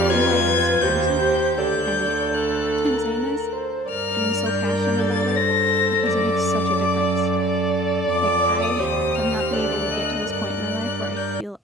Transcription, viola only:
Already playing: G4
0.10 F4
0.82 G4
1.19 G4
1.58 A4
3.88 A#4
4.63 A#4
4.99 A4
6.71 A4
8.79 G4
9.54 A4
10.33 A#4

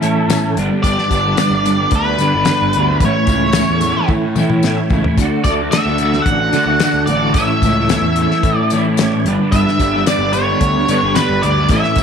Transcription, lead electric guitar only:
Already playing: A4
0.83 D5
1.95 B4
3.05 C#5
5.44 D5
5.71 E5
6.22 F#5
7.06 D5
7.34 E5
8.56 D5
9.52 E5
10.07 D5
10.33 C#5
11.15 B4
11.42 D5
11.72 E5

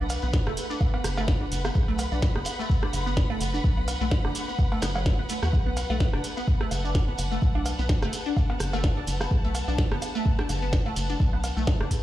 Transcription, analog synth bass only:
Already playing: B1
0.23 B1
0.47 F#1
1.04 F#1
1.52 F#1
1.75 B1
2.12 B1
2.36 F#1
2.93 F#1
3.41 F#1
3.64 B1
4.01 B1
4.25 F#1
4.82 F#1
5.43 E2
5.53 B1
5.90 B1
6.13 F#1
6.71 F#1
7.19 F#1
7.42 B1
7.79 B1
8.03 F#1
8.60 F#1
9.07 F#1
9.31 B1
9.68 B1
9.91 F#1
10.49 F#1
10.96 F#1
11.20 B1
11.57 B1
11.80 F#1

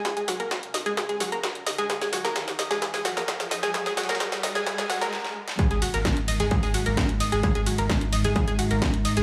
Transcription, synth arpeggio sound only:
0.05 G#4
0.17 G#4
0.28 F#4
0.40 A#4
0.74 D#5
0.86 G#4
0.97 G#4
1.09 G#4
1.20 F#4
1.32 A#4
1.67 D#5
1.78 G#4
1.90 G#4
2.01 G#4
2.13 F#4
2.25 A#4
2.59 D#5
2.71 G#4
2.82 G#4
2.94 G#4
3.05 F#4
3.17 A#4
3.51 D#5
3.63 G#4
3.74 G#4
3.86 G#4
3.97 F#4
4.09 A#4
4.44 D#5
4.55 G#4
4.66 G#4
4.78 G#4
4.90 F#4
5.02 A#4
5.59 G#4
5.71 G#4
5.82 F#4
5.94 A#4
6.28 D#5
6.40 G#4
6.51 G#4
6.63 G#4
6.74 F#4
6.86 A#4
7.20 D#5
7.32 G#4
7.44 G#4
7.55 G#4
7.67 F#4
7.79 A#4
8.13 D#5
8.25 G#4
8.36 G#4
8.48 G#4
8.59 F#4
8.71 A#4
9.05 D#5
9.17 G#4

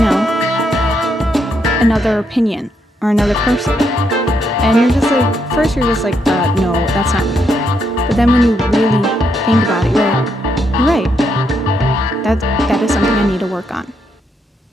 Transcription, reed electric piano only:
0.28 A#3 D4 E4 A4
0.42 C3 G3
0.59 A#3 D4 E4 A4
0.73 C3 G3
0.90 E4 A4
1.03 A#3 D4 E4 A4
1.34 C3 G3
1.64 A#3 D4 E4 A4
1.82 E4 A4
3.19 G2 D3
3.49 F4 A4
4.11 A#3 F4 A4
4.42 F4 A4
4.59 G2 D3
4.73 A#3 F4 A4
5.21 A#3 F4 A4
5.35 G2 D3
5.52 A#3 F4 A4
5.66 G2 D3
5.83 F4 A4
5.96 A#3 F4 A4
6.27 G2 D3
6.58 A#3 F4 A4
6.76 F4 A4
6.89 G2 D3
7.19 A#3 F4 A4
7.37 F4 A4
7.50 G2 D3
7.81 A#3 F4 A4
7.99 F4 A4
8.12 C3 G3
8.43 E4 A4
9.04 A#3 D4 E4 A4
9.35 E4 A4
9.52 C3 G3
9.66 A#3 D4 E4 A4
10.13 A#3 D4 E4 A4
10.27 C3 G3
10.44 A#3 D4 E4 A4
10.58 C3 G3
10.75 E4 A4
10.88 A#3 D4 E4 A4
11.19 C3 G3
11.49 A#3 D4 E4 A4
11.67 E4 A4
11.81 C3 G3
12.11 A#3 D4 E4 A4
12.28 E4 A4
12.42 C3 G3
12.72 A#3 D4 E4 A4
12.90 E4 A4
13.02 A#3 F4 A4

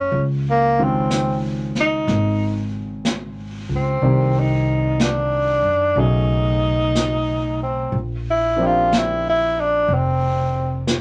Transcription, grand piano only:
Already playing: F#3 A3 B3 C#4 D#4 A4
0.78 C#3 D#3 G#3 C4 F4
4.02 D#3 A#3 C4 G4 D5
5.96 C#3 F#3 A3 D#4 G#4
8.56 F3 A#3 C4 D4
8.62 G4

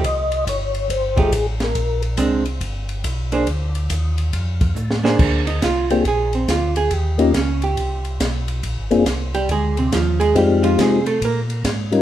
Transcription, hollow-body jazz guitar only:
1.16 F3 A3 D#4 G4
2.17 G#3 C4 D4
3.32 A#3 D4 G#4 C5
5.04 A#3 D4 G#4 C5
5.47 D#4
5.64 F4
5.91 G4
6.08 G#4
6.35 C4
6.50 F4
6.77 G#4
6.94 G4
7.20 A#3
7.37 C#4
7.64 G4
9.35 G3 G4
9.51 G#3 G#4
9.78 C3 C4
9.94 F3 F4
10.20 G#3 G#4
10.37 G3 G4
10.63 F3 F4
10.80 G#3 G#4
11.06 A3 A4
11.25 A#3 A#4

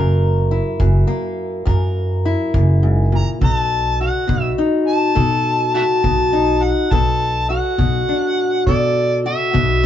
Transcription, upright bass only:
Already playing: F#1
0.80 F#1
1.66 F#2
2.54 F#1
3.41 B1
4.29 B1
5.16 B2
6.04 B1
6.91 B1
7.78 B1
8.67 B2
9.54 B1

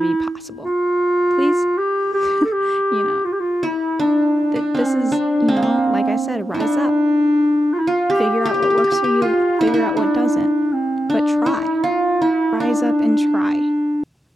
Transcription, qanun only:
3.63 E4
4.00 D4
4.56 D4
4.75 C4
5.12 D4
5.48 C4
5.56 A#3
5.63 C4
6.54 E4
6.60 D4
7.87 F4
8.10 G4
8.46 G4
8.54 G4
8.62 G4
8.70 G4
8.78 G4
8.84 G4
8.92 G4
9.04 G4
9.22 F4
9.61 E4
9.67 D4
9.74 E4
9.97 D4
11.10 D4
11.46 E4
11.84 F4
12.22 E4
12.60 D4

